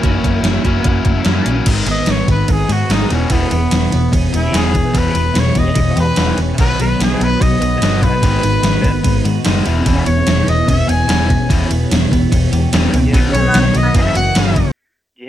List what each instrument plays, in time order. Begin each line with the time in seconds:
Already playing: string machine A#4 E5 F#5 C#6
0.02 picked electric bass F#1, clean electric guitar E3 A#3 C#4 F#4, overdriven electric guitar F#3 A#3 C#4, kick, closed hi-hat
0.06 overdriven electric guitar E4
0.24 picked electric bass F#1, kick, closed hi-hat
0.43 picked electric bass F#1, snare, closed hi-hat
0.64 picked electric bass F#1, clean electric guitar E3 A#3 C#4 F#4, overdriven electric guitar F#3 A#3 C#4 E4, kick, closed hi-hat
0.84 picked electric bass F#1, kick, closed hi-hat
1.05 picked electric bass F#1, kick, closed hi-hat
1.24 picked electric bass F#2, clean electric guitar E3 A#3 C#4 F#4, overdriven electric guitar F#3 A#3 C#4 E4, snare, closed hi-hat
1.46 picked electric bass A#1, closed hi-hat
1.66 picked electric bass G#1, overdriven electric guitar G#2 D#3 G#3, clean electric guitar D#3, string machine G#3 G#4 B4 F#5, kick, crash, ride
1.86 picked electric bass G#1, overdriven electric guitar G#2 D#3, clean electric guitar B3, ride
1.91 trumpet D#5
2.06 picked electric bass G#1, overdriven electric guitar G#2 D#3, clean electric guitar D#3, snare, ride
2.11 trumpet C#5
2.28 picked electric bass G#1, overdriven electric guitar G#2 D#3, clean electric guitar B3, trumpet B4, kick, ride
2.48 picked electric bass G#1, overdriven electric guitar G#2 D#3, clean electric guitar D#4, trumpet G#4, kick, ride
2.69 overdriven electric guitar G#2 D#3, picked electric bass G#2, clean electric guitar F#4, trumpet F#4, ride
2.89 picked electric bass G#1, overdriven electric guitar G#2 D#3 G#3, clean electric guitar D#4, trumpet D#4, snare, ride
3.10 picked electric bass E1, overdriven electric guitar E2 B2 E3, string machine E3 E4 C#5, clean electric guitar E3, trumpet C#4, ride
3.30 picked electric bass E1, overdriven electric guitar E2 B2 E3, clean electric guitar E3, trumpet B3, kick, ride
3.51 picked electric bass E1, overdriven electric guitar E2 B2, clean electric guitar B3, ride
3.71 picked electric bass E1, overdriven electric guitar E2 B2, clean electric guitar E3, snare, ride
3.91 picked electric bass E1, overdriven electric guitar E2 B2, clean electric guitar B3, ride
4.12 picked electric bass E1, overdriven electric guitar E2 B2, clean electric guitar C#4, kick, ride
4.33 picked electric bass E1, overdriven electric guitar E2 B2, trumpet E4, clean electric guitar G#4, ride
4.52 picked electric bass E1, overdriven electric guitar E2 B2 E3, clean electric guitar C#4, snare, ride
4.57 trumpet G#4
4.74 overdriven electric guitar E2 B2, clean electric guitar B3, kick, ride
4.93 picked electric bass E1, overdriven electric guitar E2 B2 E3, clean electric guitar E3, string machine G4, trumpet B4, kick, ride
5.15 picked electric bass E1, overdriven electric guitar E2 B2, clean electric guitar B3, ride
5.34 picked electric bass E1, overdriven electric guitar E2 B2, clean electric guitar E3, snare, ride
5.39 trumpet C#5
5.55 picked electric bass E1, overdriven electric guitar E2 B2, clean electric guitar B3, trumpet D#5, kick, ride
5.75 picked electric bass E1, overdriven electric guitar E2 B2, clean electric guitar C#4, kick, ride
5.96 overdriven electric guitar E2 B2, picked electric bass E2, clean electric guitar G4, ride
6.00 trumpet B4
6.16 picked electric bass E1, overdriven electric guitar E2 B2 E3, clean electric guitar C#4, snare, ride
6.38 picked electric bass E1, overdriven electric guitar E2 B2, clean electric guitar B3, ride
6.58 picked electric bass B1, overdriven electric guitar B2 F#3 B3, clean electric guitar D#3, string machine B3 F#4 D#5, trumpet B4, kick, ride
6.79 picked electric bass B1, overdriven electric guitar B2 F#3, clean electric guitar B3, trumpet B4, ride
7.00 picked electric bass B1, overdriven electric guitar B2 F#3, clean electric guitar D#3, trumpet G#4, snare, ride
7.20 picked electric bass B1, overdriven electric guitar B2 F#3, clean electric guitar B3, trumpet B4, ride
7.40 picked electric bass B1, overdriven electric guitar B2 F#3, clean electric guitar C#4, trumpet D#5, kick, ride
7.60 picked electric bass B1, overdriven electric guitar B2 F#3, clean electric guitar F#4, ride
7.81 picked electric bass G1, overdriven electric guitar B2 F#3 B3, clean electric guitar C#4, snare, ride
8.02 overdriven electric guitar B2 F#3, clean electric guitar B3, trumpet B4, kick, ride
8.22 picked electric bass G#1, overdriven electric guitar G#2 D#3 G#3, clean electric guitar D#3, string machine G#3 D#4 B4, kick, ride
8.42 picked electric bass G#1, overdriven electric guitar G#2 D#3, clean electric guitar B3, ride
8.63 picked electric bass G#1, overdriven electric guitar G#2 D#3, clean electric guitar D#3, snare, ride
8.83 picked electric bass G#1, overdriven electric guitar G#2 D#3, clean electric guitar B3, kick, ride
9.03 picked electric bass G#1, overdriven electric guitar G#2 D#3, clean electric guitar D#4, kick, ride
9.24 overdriven electric guitar G#2 D#3, picked electric bass G#2, clean electric guitar F#4, ride
9.44 picked electric bass F#1, overdriven electric guitar G#2 D#3 G#3, clean electric guitar D#4, snare, ride
9.65 picked electric bass E1, overdriven electric guitar E2 B2 E3, clean electric guitar E3, string machine E3 E4 G#4 C#5, ride
9.85 picked electric bass E1, overdriven electric guitar E2 B2 E3, clean electric guitar E3, kick, ride
10.06 picked electric bass E1, overdriven electric guitar E2 B2, clean electric guitar B3, trumpet C#5, ride
10.27 picked electric bass E1, overdriven electric guitar E2 B2, clean electric guitar E3, snare, ride
10.46 picked electric bass E1, overdriven electric guitar E2 B2, clean electric guitar B3, trumpet D#5, ride
10.67 picked electric bass E1, overdriven electric guitar E2 B2, clean electric guitar C#4, trumpet E5, kick, ride
10.87 picked electric bass E1, overdriven electric guitar E2 B2, clean electric guitar G#4, trumpet G#5, ride
11.08 picked electric bass E1, overdriven electric guitar E2 B2 E3, clean electric guitar C#4, snare, ride
11.29 overdriven electric guitar E2 B2, clean electric guitar B3, kick, ride
11.49 picked electric bass E1, overdriven electric guitar E2 B2 E3, clean electric guitar E3, string machine E4 G4, kick, ride
11.70 picked electric bass E1, overdriven electric guitar E2 B2, clean electric guitar B3, ride
11.91 picked electric bass E1, overdriven electric guitar E2 B2, clean electric guitar E3, snare, ride
12.11 picked electric bass E1, overdriven electric guitar E2 B2, clean electric guitar B3, kick, ride
12.31 picked electric bass E1, overdriven electric guitar E2 B2, clean electric guitar C#4, kick, ride
12.52 picked electric bass E2, overdriven electric guitar E2 B2, clean electric guitar G4, ride
12.73 picked electric bass E1, overdriven electric guitar E2 B2 E3, clean electric guitar C#4, snare, ride
12.93 picked electric bass C#2, overdriven electric guitar E2 B2, clean electric guitar B3, ride
13.13 picked electric bass B1, overdriven electric guitar B2 F#3 B3, clean electric guitar D#3, string machine B3 F#4 C#5 D#5, kick, ride
13.33 picked electric bass B1, overdriven electric guitar B2 F#3, clean electric guitar B3, trumpet C#5, ride
13.54 picked electric bass B1, overdriven electric guitar B2 F#3, clean electric guitar D#3, snare, ride
13.73 picked electric bass B1, overdriven electric guitar B2 F#3, clean electric guitar B3, trumpet D#5, ride
13.95 picked electric bass F#1, overdriven electric guitar F#2 C#3 E3, clean electric guitar E3, string machine F#3 A#4 E5, trumpet E5, kick, ride
14.15 picked electric bass F#1, overdriven electric guitar F#2 C#3, clean electric guitar F#4, trumpet F#5, ride
14.35 picked electric bass G1, overdriven electric guitar F#2 C#3 E3, clean electric guitar C#4, snare, ride
14.56 overdriven electric guitar F#2 C#3, clean electric guitar A#3, kick, ride